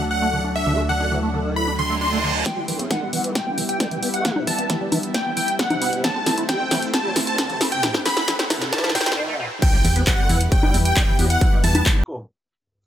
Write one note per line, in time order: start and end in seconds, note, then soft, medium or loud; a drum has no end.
0.00 0.64 D2 medium
0.00 2.42 F#3 medium
0.00 2.42 A3 medium
0.00 2.42 D4 medium
0.00 2.42 A4 medium
0.00 2.42 D5 medium
0.11 0.42 F#5 medium
0.22 0.28 A3 medium
0.33 0.39 D3 medium
0.44 0.50 D4 loud
0.56 0.79 E5 medium
0.67 2.44 D2 medium
0.67 0.73 D3 loud
0.78 0.82 A3 medium
0.89 0.93 D3 medium
0.89 1.12 F#5 medium
0.89 1.12 F#5 loud
1.00 1.06 D4 medium
1.11 1.18 D3 medium
1.23 1.29 A3 medium
1.34 1.40 D3 medium
1.56 1.72 B5 medium
1.56 reverse cymbal medium
1.67 1.71 D4 medium
1.79 1.82 D3 medium
1.79 1.94 C6 medium
1.90 1.96 A3 loud
2.01 2.07 D4 medium
2.01 2.32 C6 medium
2.12 2.18 A3 medium
2.23 2.33 D3 medium
2.46 2.52 E3 loud
2.46 6.00 G3 medium
2.46 6.00 B3 medium
2.46 9.13 E4 medium
2.46 6.00 G4 medium
2.46 7.79 E5 medium
2.46 2.77 G5 loud
2.46 kick loud
2.46 snare soft
2.46 closed hi-hat medium
2.46 riser medium
2.57 2.61 G3 medium
2.68 2.72 E3 medium
2.68 open hi-hat loud
2.79 2.85 B3 medium
2.79 closed hi-hat medium
2.91 2.97 E3 medium
2.91 3.22 F#5 loud
2.91 3.22 F#5 medium
2.91 kick loud
2.91 snare soft
2.91 closed hi-hat medium
3.02 3.08 G3 medium
3.13 3.19 E3 medium
3.13 open hi-hat loud
3.24 closed hi-hat medium
3.35 3.59 G5 medium
3.35 kick loud
3.35 snare medium
3.35 closed hi-hat medium
3.47 3.50 B3 medium
3.58 3.61 E3 medium
3.58 open hi-hat loud
3.69 4.00 G5 medium
3.69 4.00 G5 loud
3.69 closed hi-hat medium
3.80 3.86 G3 medium
3.80 kick loud
3.80 snare medium
3.80 closed hi-hat medium
3.91 3.97 E3 medium
3.91 closed hi-hat soft
4.02 4.09 B3 loud
4.02 open hi-hat loud
4.14 4.37 F#5 loud
4.14 closed hi-hat medium
4.25 4.31 E3 loud
4.25 kick loud
4.25 snare medium
4.25 closed hi-hat medium
4.36 4.40 G3 medium
4.36 high conga medium
4.47 4.51 E3 medium
4.47 4.71 A5 medium
4.47 kick medium
4.47 open hi-hat loud
4.58 4.65 B3 medium
4.58 closed hi-hat medium
4.70 4.76 E3 medium
4.70 kick loud
4.70 snare medium
4.70 closed hi-hat medium
4.81 4.87 G3 medium
4.92 4.98 E3 loud
4.92 open hi-hat loud
4.92 high conga medium
5.03 closed hi-hat medium
5.14 5.30 G5 medium
5.14 kick loud
5.14 snare medium
5.14 closed hi-hat medium
5.26 5.29 B3 medium
5.37 5.40 E3 medium
5.37 5.52 G5 medium
5.37 open hi-hat loud
5.48 closed hi-hat medium
5.59 5.65 G3 medium
5.59 5.90 F#5 medium
5.59 kick loud
5.59 snare medium
5.59 closed hi-hat medium
5.70 5.77 E3 medium
5.70 closed hi-hat soft
5.70 high conga medium
5.82 5.88 B3 loud
5.82 open hi-hat loud
5.93 closed hi-hat medium
6.04 6.10 E3 loud
6.04 9.14 A3 medium
6.04 9.14 C4 medium
6.04 9.14 C5 medium
6.04 6.35 A5 loud
6.04 kick loud
6.04 snare medium
6.04 closed hi-hat medium
6.15 6.19 C4 medium
6.26 6.30 E3 medium
6.26 snare medium
6.26 open hi-hat loud
6.38 6.44 E4 medium
6.38 closed hi-hat soft
6.49 6.55 E3 medium
6.49 6.80 G5 medium
6.49 6.80 G5 loud
6.49 kick loud
6.49 snare medium
6.49 closed hi-hat medium
6.60 6.66 C4 medium
6.71 6.77 E3 loud
6.71 snare medium
6.71 open hi-hat loud
6.82 closed hi-hat medium
6.94 7.17 A5 medium
6.94 kick loud
6.94 snare medium
6.94 closed hi-hat medium
7.05 7.08 E4 medium
7.16 7.20 E3 medium
7.16 snare medium
7.16 open hi-hat loud
7.27 7.58 A5 loud
7.27 7.58 A5 medium
7.27 closed hi-hat medium
7.38 7.44 C4 medium
7.38 kick loud
7.38 snare medium
7.38 closed hi-hat medium
7.50 7.56 E3 medium
7.50 closed hi-hat soft
7.61 7.67 E4 loud
7.61 snare medium
7.61 open hi-hat loud
7.72 7.95 G5 loud
7.72 closed hi-hat medium
7.83 7.89 E3 loud
7.83 9.16 F#5 medium
7.83 kick loud
7.83 snare medium
7.83 closed hi-hat medium
7.83 noise sweep medium
7.94 7.98 C4 medium
7.94 snare medium
7.94 high conga medium
8.05 8.09 E3 medium
8.05 8.29 B5 loud
8.05 kick medium
8.05 snare medium
8.05 open hi-hat loud
8.17 8.23 E4 medium
8.17 snare medium
8.17 closed hi-hat medium
8.28 8.34 E3 medium
8.28 kick loud
8.28 snare loud
8.28 closed hi-hat medium
8.39 8.45 C4 medium
8.39 snare medium
8.39 closed hi-hat soft
8.50 8.56 E3 loud
8.50 snare loud
8.50 open hi-hat loud
8.50 high conga medium
8.62 snare medium
8.62 closed hi-hat medium
8.73 8.88 A5 medium
8.73 kick loud
8.73 snare loud
8.73 closed hi-hat medium
8.78 snare medium
8.84 8.88 E4 medium
8.84 snare medium
8.89 snare medium
8.95 8.99 C4 medium
8.95 9.11 G5 medium
8.95 snare loud
8.95 open hi-hat loud
9.01 snare medium
9.06 9.15 C4 medium
9.06 snare medium
9.06 closed hi-hat medium
9.12 snare medium
9.17 9.21 C4 medium
9.29 9.35 A3 medium
9.40 9.49 E3 medium
9.62 9.68 E3 loud
9.62 12.04 G3 medium
9.62 12.04 B3 medium
9.62 12.04 E4 medium
9.62 12.04 G4 medium
9.62 12.04 B4 loud
9.62 9.93 G5 loud
9.62 kick loud
9.62 closed hi-hat medium
9.62 crash loud
9.62 sub drop medium
9.73 9.77 G3 medium
9.85 10.03 E2 loud
9.85 9.88 E3 medium
9.85 open hi-hat loud
9.96 10.02 B3 medium
9.96 closed hi-hat medium
10.07 10.13 E3 medium
10.07 10.38 F#5 loud
10.07 kick loud
10.07 clap loud
10.07 closed hi-hat medium
10.18 10.24 G3 medium
10.29 10.48 E2 medium
10.29 10.35 E3 loud
10.29 open hi-hat loud
10.41 closed hi-hat medium
10.52 10.75 G5 medium
10.52 kick loud
10.52 closed hi-hat medium
10.63 10.67 B3 medium
10.63 high conga medium
10.74 10.93 E2 loud
10.74 10.78 E3 medium
10.74 open hi-hat loud
10.85 11.16 G5 loud
10.85 11.16 G5 medium
10.85 closed hi-hat medium
10.97 11.03 G3 medium
10.97 kick loud
10.97 clap loud
10.97 closed hi-hat medium
11.08 11.14 E3 medium
11.19 11.38 E2 medium
11.19 11.25 B3 loud
11.19 open hi-hat loud
11.30 11.53 F#5 loud
11.30 closed hi-hat medium
11.41 11.47 E3 loud
11.41 kick loud
11.41 closed hi-hat medium
11.53 11.56 G3 medium
11.64 11.82 E2 loud
11.64 11.67 E3 medium
11.64 11.87 A5 loud
11.64 open hi-hat loud
11.75 11.81 B3 medium
11.75 closed hi-hat medium
11.75 high conga medium
11.86 11.92 E3 medium
11.86 kick loud
11.86 clap loud
11.86 closed hi-hat medium
11.97 12.03 G3 medium